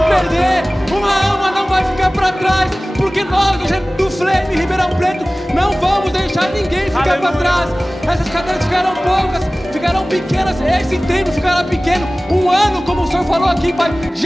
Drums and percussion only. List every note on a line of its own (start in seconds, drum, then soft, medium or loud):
0.07 closed hi-hat soft
0.07 claves medium
0.18 closed hi-hat medium
0.30 open hi-hat medium
0.41 kick loud
0.41 closed hi-hat medium
0.41 claves medium
0.53 closed hi-hat soft
0.64 closed hi-hat medium
0.70 claves medium
0.76 kick loud
0.88 snare loud
0.88 closed hi-hat medium
0.99 closed hi-hat soft
0.99 claves medium
1.11 closed hi-hat medium
1.22 kick loud
1.22 closed hi-hat medium
1.22 claves medium
1.34 closed hi-hat medium
1.45 closed hi-hat soft
1.57 claves medium
1.68 kick loud
1.68 closed hi-hat medium
1.80 closed hi-hat medium
1.80 claves medium
1.91 closed hi-hat soft
2.03 kick loud
2.03 closed hi-hat medium
2.15 open hi-hat medium
2.15 claves medium
2.26 closed hi-hat medium
2.38 claves soft
2.40 claves soft
2.42 claves medium
2.45 claves medium
2.47 kick soft
2.47 closed hi-hat medium
2.47 claves medium
2.53 kick medium
2.53 closed hi-hat medium
2.57 kick medium
2.57 closed hi-hat medium
2.61 kick medium
2.61 closed hi-hat medium
2.65 kick medium
2.68 kick medium
2.68 snare loud
2.68 closed hi-hat medium
2.84 closed hi-hat soft
2.84 claves medium
2.95 kick loud
2.95 closed hi-hat medium
2.95 claves medium
3.01 claves medium
3.07 closed hi-hat medium
3.07 claves medium
3.13 claves soft
3.18 closed hi-hat medium
3.30 kick loud
3.30 closed hi-hat soft
3.30 claves medium
3.41 closed hi-hat medium
3.53 closed hi-hat medium
3.53 claves soft
3.61 closed hi-hat medium
3.61 claves medium
3.68 claves medium
3.76 closed hi-hat soft
3.76 claves medium
3.99 open hi-hat medium
3.99 claves medium
4.11 closed hi-hat medium
4.22 closed hi-hat soft
4.34 kick loud
4.34 closed hi-hat loud
4.34 claves medium
4.45 closed hi-hat medium
4.57 snare loud
4.57 closed hi-hat medium
4.57 claves medium
4.68 closed hi-hat soft
4.80 kick loud
4.80 closed hi-hat loud
4.91 closed hi-hat medium
4.91 claves medium
5.03 closed hi-hat medium
5.15 closed hi-hat soft
5.15 claves medium
5.26 kick loud
5.26 open hi-hat medium
5.38 closed hi-hat medium
5.49 closed hi-hat medium
5.49 claves medium
5.61 kick loud
5.61 closed hi-hat soft
5.72 closed hi-hat loud
5.72 claves medium
5.84 closed hi-hat medium
5.95 closed hi-hat medium
6.07 kick loud
6.07 closed hi-hat soft
6.07 claves medium
6.18 closed hi-hat medium
6.30 closed hi-hat medium
6.30 claves medium
6.41 snare loud
6.41 closed hi-hat medium
6.53 kick loud
6.53 closed hi-hat soft
6.56 closed hi-hat soft
6.59 kick medium
6.59 closed hi-hat soft
6.62 closed hi-hat soft
6.65 closed hi-hat loud
6.65 claves medium
6.67 kick medium
6.67 closed hi-hat soft
6.70 closed hi-hat soft
6.73 closed hi-hat soft
6.76 closed hi-hat medium
6.88 kick loud
6.88 closed hi-hat medium
6.99 closed hi-hat soft
6.99 claves medium
7.11 closed hi-hat loud
7.22 closed hi-hat medium
7.22 claves medium
7.34 kick loud
7.34 closed hi-hat medium
7.45 closed hi-hat soft
7.45 claves medium
7.57 closed hi-hat loud
7.80 kick loud
7.80 closed hi-hat medium
7.80 open hi-hat medium
7.80 claves medium
7.91 closed hi-hat soft
8.03 closed hi-hat loud
8.03 claves medium
8.15 kick loud
8.15 closed hi-hat medium
8.26 snare loud
8.26 closed hi-hat medium
8.38 closed hi-hat soft
8.38 claves medium
8.49 closed hi-hat loud
8.61 kick loud
8.61 closed hi-hat medium
8.61 claves medium
8.72 closed hi-hat medium
8.84 closed hi-hat soft
8.88 closed hi-hat soft
8.91 closed hi-hat soft
8.95 closed hi-hat soft
8.95 open hi-hat medium
8.95 claves medium
8.99 closed hi-hat soft
9.03 closed hi-hat soft
9.07 kick loud
9.07 closed hi-hat medium
9.18 closed hi-hat medium
9.18 claves medium
9.30 closed hi-hat soft
9.41 kick loud
9.41 closed hi-hat medium
9.53 closed hi-hat soft
9.53 claves soft
9.57 closed hi-hat soft
9.57 claves soft
9.61 closed hi-hat soft
9.61 claves soft
9.65 closed hi-hat medium
9.65 claves soft
9.68 closed hi-hat soft
9.68 claves soft
9.72 closed hi-hat soft
9.72 claves soft
9.76 closed hi-hat soft
9.76 claves soft
9.84 kick loud
9.84 closed hi-hat medium
9.84 claves soft
9.90 closed hi-hat medium
9.90 claves medium
9.92 closed hi-hat medium
9.95 closed hi-hat soft
9.97 closed hi-hat soft
9.99 closed hi-hat medium
10.11 snare loud
10.11 closed hi-hat medium
10.11 claves medium
10.22 closed hi-hat soft
10.34 kick loud
10.34 closed hi-hat medium
10.34 claves medium
10.57 closed hi-hat medium
10.68 kick loud
10.68 closed hi-hat soft
10.68 claves medium
10.80 closed hi-hat medium
10.91 closed hi-hat soft
10.91 claves medium
10.95 closed hi-hat soft
10.99 closed hi-hat soft
11.03 closed hi-hat soft
11.07 closed hi-hat soft
11.11 closed hi-hat soft
11.14 closed hi-hat soft
11.14 claves soft
11.26 closed hi-hat medium
11.38 kick loud
11.38 open hi-hat medium
11.38 claves medium
11.49 closed hi-hat medium
11.61 closed hi-hat soft
11.72 kick loud
11.72 closed hi-hat medium
11.72 claves medium
11.84 closed hi-hat medium
11.95 snare loud
11.95 closed hi-hat medium
11.95 claves medium
12.07 closed hi-hat soft
12.18 kick loud
12.18 closed hi-hat medium
12.30 closed hi-hat soft
12.30 claves medium
12.34 closed hi-hat soft
12.38 closed hi-hat soft
12.41 closed hi-hat soft
12.53 closed hi-hat soft
12.53 claves medium
12.65 kick loud
12.65 open hi-hat medium
12.76 closed hi-hat medium
12.88 closed hi-hat soft
12.88 claves medium
12.99 kick loud
12.99 closed hi-hat soft
13.11 closed hi-hat medium
13.11 claves medium
13.22 closed hi-hat medium
13.34 closed hi-hat soft
13.45 kick loud
13.45 claves medium
13.57 closed hi-hat medium
13.68 closed hi-hat medium
13.68 claves medium
13.80 snare loud
13.80 closed hi-hat medium
13.91 kick loud
13.91 closed hi-hat soft
14.03 closed hi-hat medium
14.03 claves medium